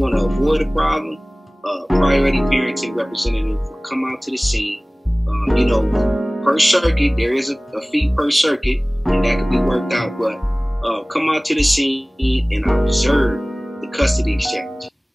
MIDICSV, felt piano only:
0, 0, Header, 1, 2, 480
1, 0, Start_track
1, 0, Key_signature, -6, "minor"
1, 0, Tempo, 895522
1, 1018, Time_signature, 4, 2, 24, 8
1, 7980, End_track
2, 0, Start_track
2, 0, Title_t, "Felt piano"
2, 0, Program_c, 0, 0
2, 0, Control_c, 0, 64, 127
2, 0, Note_on_c, 0, 58, 59
2, 0, Note_on_c, 0, 59, 56
2, 0, Note_on_c, 0, 66, 65
2, 0, Note_on_c, 0, 75, 100
2, 62, Note_on_c, 0, 54, 54
2, 64, Control_c, 0, 64, 0
2, 64, Note_on_c, 0, 56, 44
2, 65, Note_off_c, 0, 66, 0
2, 66, Note_off_c, 0, 58, 0
2, 66, Note_on_c, 0, 61, 49
2, 68, Note_off_c, 0, 59, 0
2, 69, Note_on_c, 0, 65, 64
2, 144, Control_c, 0, 64, 127
2, 399, Note_off_c, 0, 54, 0
2, 399, Note_off_c, 0, 56, 0
2, 401, Note_off_c, 0, 61, 0
2, 402, Note_off_c, 0, 65, 0
2, 761, Note_off_c, 0, 75, 0
2, 1017, Note_on_c, 0, 54, 103
2, 1022, Note_on_c, 0, 61, 87
2, 1026, Control_c, 0, 64, 0
2, 1026, Note_on_c, 0, 63, 84
2, 1029, Note_on_c, 0, 65, 90
2, 1034, Note_on_c, 0, 70, 97
2, 1122, Control_c, 0, 64, 127
2, 1246, Note_off_c, 0, 54, 0
2, 1248, Note_off_c, 0, 61, 0
2, 1250, Note_off_c, 0, 63, 0
2, 1252, Note_off_c, 0, 65, 0
2, 1254, Note_off_c, 0, 70, 0
2, 1256, Note_on_c, 0, 54, 76
2, 1259, Note_on_c, 0, 61, 77
2, 1263, Note_on_c, 0, 63, 80
2, 1268, Note_on_c, 0, 65, 75
2, 1272, Note_on_c, 0, 68, 93
2, 2169, Note_off_c, 0, 54, 0
2, 2171, Note_off_c, 0, 61, 0
2, 2173, Note_off_c, 0, 63, 0
2, 2175, Note_off_c, 0, 65, 0
2, 2177, Note_off_c, 0, 68, 0
2, 2932, Note_on_c, 0, 56, 90
2, 2936, Note_on_c, 0, 59, 80
2, 2939, Note_on_c, 0, 63, 89
2, 2945, Control_c, 0, 64, 0
2, 2945, Note_on_c, 0, 66, 89
2, 2948, Note_on_c, 0, 70, 106
2, 3035, Control_c, 0, 64, 127
2, 3163, Note_off_c, 0, 56, 0
2, 3165, Note_off_c, 0, 59, 0
2, 3167, Note_off_c, 0, 63, 0
2, 3169, Note_off_c, 0, 66, 0
2, 3171, Note_off_c, 0, 70, 0
2, 3175, Note_on_c, 0, 56, 91
2, 3178, Note_on_c, 0, 58, 64
2, 3184, Note_on_c, 0, 63, 75
2, 3185, Note_on_c, 0, 66, 76
2, 3190, Note_on_c, 0, 73, 94
2, 3214, Note_on_c, 0, 59, 66
2, 3220, Note_off_c, 0, 58, 0
2, 4088, Note_off_c, 0, 56, 0
2, 4093, Note_off_c, 0, 63, 0
2, 4094, Note_off_c, 0, 66, 0
2, 4096, Note_off_c, 0, 73, 0
2, 4108, Note_off_c, 0, 59, 0
2, 4853, Note_on_c, 0, 54, 91
2, 4856, Note_on_c, 0, 61, 89
2, 4860, Note_on_c, 0, 63, 85
2, 4865, Control_c, 0, 64, 0
2, 4865, Note_on_c, 0, 65, 95
2, 4869, Note_on_c, 0, 70, 112
2, 4958, Control_c, 0, 64, 127
2, 5083, Note_off_c, 0, 54, 0
2, 5085, Note_off_c, 0, 61, 0
2, 5087, Note_off_c, 0, 63, 0
2, 5090, Note_off_c, 0, 65, 0
2, 5092, Note_off_c, 0, 70, 0
2, 5094, Note_on_c, 0, 54, 88
2, 5100, Note_on_c, 0, 61, 77
2, 5105, Note_on_c, 0, 63, 80
2, 5108, Note_on_c, 0, 65, 88
2, 5111, Note_on_c, 0, 70, 90
2, 6008, Note_off_c, 0, 54, 0
2, 6011, Note_off_c, 0, 61, 0
2, 6014, Note_off_c, 0, 63, 0
2, 6015, Note_off_c, 0, 65, 0
2, 6016, Note_off_c, 0, 70, 0
2, 6782, Note_on_c, 0, 56, 89
2, 6785, Control_c, 0, 64, 0
2, 6786, Note_on_c, 0, 59, 82
2, 6791, Note_on_c, 0, 63, 83
2, 6794, Note_on_c, 0, 66, 92
2, 6798, Note_on_c, 0, 70, 110
2, 6877, Control_c, 0, 64, 127
2, 7007, Note_off_c, 0, 56, 0
2, 7010, Note_off_c, 0, 59, 0
2, 7013, Note_off_c, 0, 63, 0
2, 7014, Note_off_c, 0, 66, 0
2, 7015, Note_on_c, 0, 56, 81
2, 7016, Note_off_c, 0, 70, 0
2, 7021, Note_on_c, 0, 59, 78
2, 7024, Note_on_c, 0, 63, 68
2, 7026, Note_on_c, 0, 66, 71
2, 7032, Note_on_c, 0, 70, 87
2, 7509, Note_on_c, 0, 75, 66
2, 7727, Note_off_c, 0, 75, 0
2, 7745, Note_on_c, 0, 78, 73
2, 7929, Note_off_c, 0, 56, 0
2, 7931, Note_off_c, 0, 59, 0
2, 7933, Note_off_c, 0, 63, 0
2, 7934, Note_off_c, 0, 66, 0
2, 7937, Note_off_c, 0, 70, 0
2, 7965, Note_off_c, 0, 78, 0
2, 7980, End_track
0, 0, End_of_file